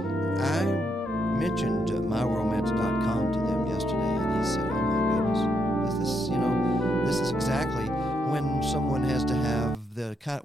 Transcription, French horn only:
0, 0, Header, 1, 2, 480
1, 0, Start_track
1, 0, Tempo, 520382
1, 32, Time_signature, 4, 2, 24, 8
1, 6273, Tempo, 539568
1, 8896, End_track
2, 0, Start_track
2, 0, Title_t, "French horn"
2, 0, Program_c, 0, 60
2, 38, Note_on_c, 0, 58, 34
2, 274, Note_on_c, 0, 62, 39
2, 288, Note_off_c, 0, 58, 0
2, 505, Note_on_c, 0, 60, 39
2, 518, Note_off_c, 0, 62, 0
2, 745, Note_on_c, 0, 58, 38
2, 759, Note_off_c, 0, 60, 0
2, 983, Note_off_c, 0, 58, 0
2, 989, Note_on_c, 0, 57, 43
2, 1290, Note_off_c, 0, 57, 0
2, 1460, Note_on_c, 0, 55, 40
2, 1701, Note_on_c, 0, 53, 43
2, 1715, Note_off_c, 0, 55, 0
2, 1938, Note_off_c, 0, 53, 0
2, 1943, Note_on_c, 0, 60, 44
2, 2411, Note_off_c, 0, 60, 0
2, 2424, Note_on_c, 0, 58, 47
2, 2652, Note_off_c, 0, 58, 0
2, 2657, Note_on_c, 0, 57, 42
2, 2892, Note_off_c, 0, 57, 0
2, 2904, Note_on_c, 0, 60, 48
2, 3010, Note_off_c, 0, 60, 0
2, 3144, Note_on_c, 0, 58, 44
2, 3382, Note_on_c, 0, 57, 43
2, 3395, Note_off_c, 0, 58, 0
2, 3618, Note_on_c, 0, 55, 45
2, 3632, Note_off_c, 0, 57, 0
2, 3857, Note_off_c, 0, 55, 0
2, 3867, Note_on_c, 0, 57, 46
2, 4104, Note_on_c, 0, 60, 43
2, 4118, Note_off_c, 0, 57, 0
2, 4333, Note_off_c, 0, 60, 0
2, 4339, Note_on_c, 0, 57, 61
2, 5286, Note_off_c, 0, 57, 0
2, 5307, Note_on_c, 0, 62, 46
2, 5416, Note_off_c, 0, 62, 0
2, 5553, Note_on_c, 0, 60, 49
2, 5661, Note_off_c, 0, 60, 0
2, 5790, Note_on_c, 0, 59, 44
2, 6263, Note_off_c, 0, 59, 0
2, 6267, Note_on_c, 0, 55, 51
2, 6742, Note_on_c, 0, 57, 48
2, 6756, Note_off_c, 0, 55, 0
2, 6973, Note_off_c, 0, 57, 0
2, 6978, Note_on_c, 0, 55, 39
2, 7213, Note_off_c, 0, 55, 0
2, 7219, Note_on_c, 0, 60, 37
2, 7454, Note_off_c, 0, 60, 0
2, 7460, Note_on_c, 0, 63, 41
2, 7694, Note_off_c, 0, 63, 0
2, 7699, Note_on_c, 0, 62, 42
2, 8896, Note_off_c, 0, 62, 0
2, 8896, End_track
0, 0, End_of_file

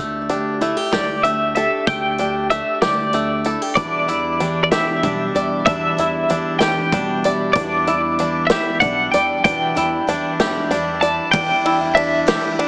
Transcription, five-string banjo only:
0, 0, Header, 1, 2, 480
1, 0, Start_track
1, 0, Tempo, 630252
1, 1429, Time_signature, 6, 3, 24, 8
1, 9656, End_track
2, 0, Start_track
2, 0, Title_t, "Five-string banjo"
2, 0, Program_c, 0, 105
2, 0, Note_on_c, 0, 57, 66
2, 226, Note_on_c, 0, 62, 57
2, 461, Note_off_c, 0, 57, 0
2, 470, Note_on_c, 0, 57, 55
2, 709, Note_on_c, 0, 67, 68
2, 938, Note_off_c, 0, 57, 0
2, 947, Note_on_c, 0, 57, 62
2, 1188, Note_off_c, 0, 62, 0
2, 1195, Note_on_c, 0, 69, 64
2, 1423, Note_off_c, 0, 57, 0
2, 1432, Note_on_c, 0, 57, 71
2, 1670, Note_off_c, 0, 67, 0
2, 1670, Note_on_c, 0, 62, 52
2, 1905, Note_off_c, 0, 57, 0
2, 1914, Note_on_c, 0, 57, 59
2, 2151, Note_on_c, 0, 67, 64
2, 2154, Note_off_c, 0, 69, 0
2, 2382, Note_off_c, 0, 57, 0
2, 2391, Note_on_c, 0, 57, 58
2, 2632, Note_off_c, 0, 62, 0
2, 2633, Note_on_c, 0, 69, 57
2, 2866, Note_off_c, 0, 69, 0
2, 2869, Note_on_c, 0, 62, 66
2, 2872, Note_off_c, 0, 57, 0
2, 2872, Note_off_c, 0, 67, 0
2, 3110, Note_on_c, 0, 64, 55
2, 3344, Note_off_c, 0, 62, 0
2, 3353, Note_on_c, 0, 62, 54
2, 3594, Note_on_c, 0, 67, 75
2, 3829, Note_off_c, 0, 62, 0
2, 3838, Note_on_c, 0, 62, 65
2, 4072, Note_off_c, 0, 64, 0
2, 4079, Note_on_c, 0, 74, 57
2, 4312, Note_off_c, 0, 62, 0
2, 4322, Note_on_c, 0, 62, 69
2, 4554, Note_off_c, 0, 67, 0
2, 4566, Note_on_c, 0, 64, 62
2, 4792, Note_off_c, 0, 62, 0
2, 4801, Note_on_c, 0, 62, 62
2, 5037, Note_off_c, 0, 74, 0
2, 5045, Note_on_c, 0, 67, 69
2, 5273, Note_off_c, 0, 62, 0
2, 5283, Note_on_c, 0, 62, 70
2, 5520, Note_off_c, 0, 64, 0
2, 5523, Note_on_c, 0, 74, 66
2, 5749, Note_off_c, 0, 62, 0
2, 5758, Note_on_c, 0, 62, 73
2, 5998, Note_on_c, 0, 64, 66
2, 5999, Note_off_c, 0, 67, 0
2, 6235, Note_off_c, 0, 62, 0
2, 6244, Note_on_c, 0, 62, 60
2, 6478, Note_off_c, 0, 74, 0
2, 6481, Note_on_c, 0, 67, 73
2, 6711, Note_off_c, 0, 62, 0
2, 6720, Note_on_c, 0, 62, 67
2, 6955, Note_off_c, 0, 64, 0
2, 6962, Note_on_c, 0, 74, 69
2, 7192, Note_off_c, 0, 62, 0
2, 7202, Note_on_c, 0, 62, 69
2, 7436, Note_off_c, 0, 67, 0
2, 7440, Note_on_c, 0, 64, 57
2, 7672, Note_off_c, 0, 62, 0
2, 7681, Note_on_c, 0, 62, 60
2, 7916, Note_off_c, 0, 74, 0
2, 7920, Note_on_c, 0, 67, 72
2, 8145, Note_off_c, 0, 62, 0
2, 8154, Note_on_c, 0, 62, 70
2, 8394, Note_off_c, 0, 64, 0
2, 8396, Note_on_c, 0, 74, 70
2, 8627, Note_off_c, 0, 62, 0
2, 8633, Note_off_c, 0, 74, 0
2, 8634, Note_off_c, 0, 67, 0
2, 8636, Note_on_c, 0, 62, 72
2, 8876, Note_on_c, 0, 64, 63
2, 9101, Note_off_c, 0, 62, 0
2, 9110, Note_on_c, 0, 62, 62
2, 9352, Note_on_c, 0, 67, 86
2, 9580, Note_off_c, 0, 62, 0
2, 9589, Note_on_c, 0, 62, 77
2, 9656, Note_off_c, 0, 62, 0
2, 9656, Note_off_c, 0, 64, 0
2, 9656, Note_off_c, 0, 67, 0
2, 9656, End_track
0, 0, End_of_file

